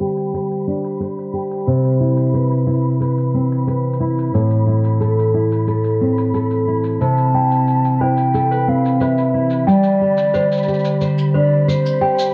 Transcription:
0.00 1.67 D3 medium
0.00 2.51 G3 medium
0.00 0.67 C4 soft
0.00 7.00 C4 medium
0.00 7.01 G4 medium
0.00 1.33 G4 soft
0.00 0.33 C5 medium
0.00 1.67 C5 medium
0.00 12.34 B5 medium
0.17 shaker medium
0.34 1.00 C5 medium
0.34 shaker medium
0.51 shaker soft
0.67 1.74 D4 soft
0.84 shaker medium
1.00 2.33 C5 medium
1.00 shaker medium
1.18 shaker soft
1.33 2.00 G4 soft
1.51 shaker medium
1.67 4.34 C3 medium
1.67 9.67 E3 medium
1.67 shaker medium
1.85 shaker soft
2.00 2.66 E4 medium
2.10 5.40 B4 medium
2.17 shaker medium
2.34 2.99 B4 medium
2.34 shaker medium
2.51 shaker soft
2.67 4.00 E4 medium
3.00 3.66 B4 medium
3.00 shaker medium
3.18 shaker soft
3.34 6.01 C4 medium
3.52 shaker medium
3.67 4.41 B4 medium
3.67 shaker medium
3.93 shaker soft
4.00 4.67 E4 medium
4.18 shaker medium
4.34 7.00 A2 medium
4.34 shaker medium
4.50 shaker soft
4.63 8.07 A4 medium
4.67 5.34 E4 medium
4.84 shaker medium
5.00 5.66 A4 medium
5.00 shaker medium
5.19 shaker soft
5.34 6.67 E4 medium
5.52 shaker medium
5.67 6.33 A4 medium
5.67 shaker medium
5.84 shaker soft
6.01 8.54 C4 soft
6.18 shaker medium
6.34 7.07 A4 medium
6.34 shaker medium
6.51 shaker soft
6.67 7.34 E4 soft
6.84 shaker medium
7.01 9.68 C3 medium
7.01 8.03 A5 loud
7.01 shaker medium
7.18 shaker soft
7.30 12.34 C4 medium
7.34 7.99 E4 medium
7.34 7.66 G5 medium
7.52 shaker medium
7.56 12.34 G4 medium
7.68 shaker medium
7.85 shaker soft
8.01 9.33 E4 medium
8.01 8.33 C5 medium
8.01 8.70 G5 medium
8.17 shaker medium
8.34 8.51 A4 medium
8.34 shaker medium
8.51 9.00 B4 soft
8.51 shaker soft
8.68 11.35 C4 soft
8.68 8.95 F5 medium
8.86 shaker medium
8.95 9.04 F5 medium
9.01 9.74 B4 medium
9.01 9.20 C5 medium
9.01 9.68 E5 medium
9.01 shaker medium
9.18 shaker soft
9.34 9.74 E4 medium
9.50 shaker medium
9.67 12.34 D3 medium
9.67 12.34 G3 medium
9.67 11.04 D5 loud
9.67 9.99 G5 medium
9.67 shaker medium
9.83 shaker soft
9.97 10.67 G4 medium
9.97 12.34 C5 medium
10.18 shaker medium
10.34 10.66 C5 medium
10.34 11.01 C5 medium
10.34 shaker medium
10.52 shaker soft
10.57 shaker soft
10.63 shaker soft
10.68 12.01 G4 medium
10.68 shaker soft
10.74 shaker soft
10.79 shaker soft
10.85 shaker medium
11.01 11.68 C5 medium
11.01 shaker medium
11.18 shaker soft
11.34 12.34 D4 medium
11.34 11.53 C5 medium
11.34 11.69 D5 medium
11.68 12.34 C5 medium
11.68 shaker medium
11.86 shaker soft
12.01 12.34 G4 medium
12.01 12.33 G5 medium
12.19 shaker medium

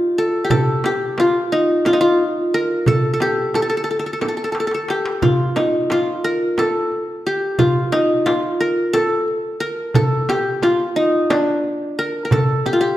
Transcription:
0.00 0.62 D#4 medium
0.00 0.86 F4 medium
0.00 0.44 G4 medium
0.18 0.50 A4 medium
0.44 0.85 G4 medium
0.50 1.68 A4 medium
0.50 darbuka dum medium
0.50 frame drum medium
0.84 2.11 G4 medium
0.84 darbuka tek medium
0.84 frame drum medium
1.18 1.86 F4 medium
1.18 darbuka tek medium
1.18 frame drum medium
1.35 darbuka ka soft
1.52 1.93 D#4 medium
1.85 2.00 F4 medium
1.85 darbuka tek medium
1.85 frame drum medium
1.93 3.38 D#4 medium
2.01 3.36 F4 medium
2.19 darbuka ka soft
2.54 2.94 A#4 medium
2.86 3.13 A4 medium
2.86 darbuka dum medium
2.86 frame drum medium
3.14 3.55 A4 medium
3.20 4.47 G4 medium
3.20 darbuka tek medium
3.20 frame drum medium
3.54 3.62 A4 medium
3.54 darbuka tek medium
3.54 frame drum medium
3.62 3.69 A4 medium
3.70 3.77 A4 medium
3.70 darbuka ka soft
3.77 3.83 A4 medium
3.84 3.90 A4 medium
3.91 3.99 A4 soft
3.99 4.06 A4 medium
4.06 4.13 A4 soft
4.13 4.21 A4 soft
4.21 4.28 A4 soft
4.21 darbuka tek medium
4.21 frame drum medium
4.28 4.37 A4 medium
4.37 4.44 A4 soft
4.44 4.52 A4 medium
4.52 4.60 A4 soft
4.52 darbuka tek medium
4.60 4.67 A4 medium
4.67 4.74 A4 medium
4.71 5.91 A4 medium
4.71 darbuka ka medium
4.88 6.16 G4 medium
4.88 darbuka tek medium
5.06 darbuka ka medium
5.22 5.91 F4 medium
5.22 darbuka dum medium
5.22 frame drum medium
5.56 7.01 D#4 medium
5.56 darbuka tek medium
5.56 frame drum medium
5.90 7.26 F4 medium
5.90 darbuka tek medium
5.90 frame drum medium
6.07 darbuka ka soft
6.24 6.65 A#4 medium
6.58 7.76 A4 medium
6.58 darbuka tek medium
6.58 frame drum medium
6.92 darbuka ka soft
7.27 8.52 G4 medium
7.59 8.25 F4 medium
7.59 darbuka dum medium
7.59 frame drum medium
7.92 9.37 D#4 medium
7.92 darbuka tek medium
7.92 frame drum medium
8.26 9.61 F4 medium
8.26 darbuka tek medium
8.26 frame drum medium
8.43 darbuka ka soft
8.60 8.99 A#4 medium
8.93 9.66 A4 medium
8.93 darbuka tek medium
8.93 frame drum medium
9.28 darbuka ka soft
9.60 10.01 A#4 medium
9.94 11.12 A4 medium
9.94 darbuka dum medium
9.94 frame drum medium
10.29 11.55 G4 medium
10.29 darbuka tek medium
10.29 frame drum medium
10.62 11.98 F4 medium
10.62 darbuka tek medium
10.62 frame drum medium
10.80 darbuka ka soft
10.96 11.36 D#4 medium
11.30 12.80 D4 medium
11.30 darbuka tek medium
11.30 frame drum medium
11.64 darbuka ka soft
11.99 12.24 A#4 medium
12.25 12.38 A#4 medium
12.31 12.97 A4 medium
12.31 frame drum medium
12.31 darbuka dum medium
12.66 12.80 G4 medium
12.66 frame drum medium
12.73 12.97 F4 medium
12.81 12.97 G4 medium

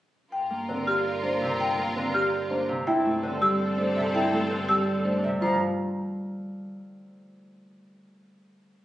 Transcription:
0.32 2.76 G2 medium
0.32 2.65 F4 medium
0.32 2.65 A#4 medium
0.32 0.56 G5 medium
0.51 1.22 A#3 medium
0.69 1.95 D3 medium
0.69 0.93 C4 medium
0.87 1.11 G4 medium
0.87 0.94 F6 medium
1.23 1.77 A#3 medium
1.23 1.47 D4 medium
1.23 1.47 C5 medium
1.42 2.68 C3 medium
1.60 1.84 G5 medium
1.78 2.50 A#3 medium
1.96 2.89 D3 medium
1.96 2.20 C4 medium
2.14 2.38 G4 medium
2.14 2.21 F6 medium
2.50 2.89 A#3 medium
2.50 2.74 D4 medium
2.50 2.74 C5 medium
2.69 2.89 C3 medium
2.87 5.30 G2 medium
2.87 4.13 C4 medium
2.87 5.20 C4 medium
2.87 3.11 E4 medium
2.87 5.20 A4 medium
2.87 3.11 G5 medium
3.05 3.76 A3 medium
3.23 4.50 D3 medium
3.23 3.47 C4 medium
3.41 4.68 G3 medium
3.41 3.65 G4 medium
3.41 3.48 E6 medium
3.78 4.31 A3 medium
3.78 4.02 D4 medium
3.78 4.02 C5 medium
3.96 5.22 C3 loud
3.96 4.03 E5 medium
4.14 5.43 C4 medium
4.14 4.38 E4 medium
4.14 4.38 G5 medium
4.33 5.04 A3 medium
4.50 5.43 D3 medium
4.50 4.74 C4 medium
4.69 6.70 G3 medium
4.69 4.92 G4 medium
4.69 4.76 E6 medium
5.05 5.43 A3 medium
5.05 5.29 D4 medium
5.05 5.29 C5 medium
5.24 5.43 C3 loud
5.24 5.30 E5 medium
5.41 5.59 G2 medium
5.41 5.59 F3 medium
5.41 5.58 F4 medium
5.41 5.59 C5 medium
5.41 5.58 A#5 medium

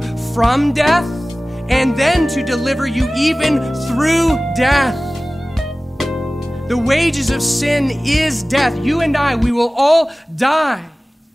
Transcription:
0.00 0.83 A#1 medium
0.00 0.84 A#2 medium
0.00 0.86 D#3 medium
0.00 0.87 G3 medium
0.00 4.69 A#3 medium
0.00 0.52 D#4 medium
0.00 0.86 D#4 medium
0.00 0.53 G4 medium
0.00 0.53 A#4 medium
0.00 cross-stick soft
0.00 closed hi-hat soft
0.44 kick medium
0.44 closed hi-hat soft
0.85 1.69 A#1 medium
0.85 2.12 A#2 medium
0.85 2.13 F3 medium
0.85 2.14 G#3 medium
0.85 1.80 A#3 medium
0.85 1.80 D4 medium
0.85 1.80 F4 medium
0.85 1.81 G#4 medium
0.85 3.41 D5 medium
0.85 1.81 D5 medium
0.85 cross-stick medium
0.85 closed hi-hat medium
1.30 closed hi-hat soft
1.72 2.12 D2 medium
1.72 2.18 A#4 medium
1.72 kick medium
1.72 closed hi-hat soft
2.14 3.40 D#2 medium
2.14 3.40 D#3 soft
2.14 3.42 D#3 medium
2.14 4.69 G3 medium
2.14 3.08 A#3 medium
2.14 3.09 D4 medium
2.14 3.09 D#4 medium
2.14 3.09 G4 medium
2.14 3.09 D5 medium
2.14 3.04 D5 medium
2.14 kick medium
2.14 closed hi-hat medium
2.57 closed hi-hat soft
3.00 4.30 E5 medium
3.00 kick medium
3.00 closed hi-hat soft
3.41 4.26 C2 medium
3.41 4.68 C3 soft
3.41 4.71 E3 medium
3.41 4.36 A#3 medium
3.41 4.37 C4 soft
3.41 7.26 C4 medium
3.41 4.37 E4 soft
3.41 4.37 G4 soft
3.41 4.37 C5 medium
3.41 cross-stick medium
3.41 closed hi-hat medium
3.86 closed hi-hat soft
4.28 4.68 G1 medium
4.28 5.58 F5 medium
4.28 kick medium
4.28 closed hi-hat soft
4.70 5.96 F1 medium
4.70 7.27 D#3 medium
4.70 7.26 F3 medium
4.70 5.65 G#3 medium
4.70 7.26 G#3 medium
4.70 5.65 C4 medium
4.70 5.65 D#4 medium
4.70 5.65 F4 medium
4.70 5.65 C5 medium
4.70 kick medium
4.70 closed hi-hat medium
5.15 cross-stick soft
5.15 closed hi-hat soft
5.57 5.70 D#5 medium
5.57 kick medium
5.57 closed hi-hat soft
5.99 6.82 F1 medium
5.99 6.93 G#3 medium
5.99 6.94 C4 soft
5.99 6.94 D#4 soft
5.99 6.94 F4 medium
5.99 6.94 C5 medium
5.99 6.93 C5 medium
5.99 cross-stick medium
5.99 closed hi-hat medium
6.42 closed hi-hat soft
6.85 7.25 G#1 medium
6.85 closed hi-hat soft
7.27 8.53 A#1 medium
7.27 8.53 A#2 medium
7.27 9.50 D3 medium
7.27 9.50 F3 medium
7.27 9.50 A#3 medium
7.27 7.35 C4 medium
7.27 8.22 F4 medium
7.27 9.50 F4 medium
7.27 8.22 A#4 medium
7.27 kick medium
7.27 closed hi-hat medium
7.34 8.25 D4 medium
7.70 closed hi-hat soft
8.14 kick medium
8.14 closed hi-hat soft
8.57 9.39 G#1 medium
8.57 9.50 D4 medium
8.57 9.50 F4 medium
8.57 9.50 A#4 medium
8.57 cross-stick medium
8.57 closed hi-hat medium
8.99 closed hi-hat soft
9.42 9.50 D2 medium
9.42 kick medium
9.42 closed hi-hat soft

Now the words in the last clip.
from death and then to deliver you even through death? The wages of sin is death. You and I, we will all die.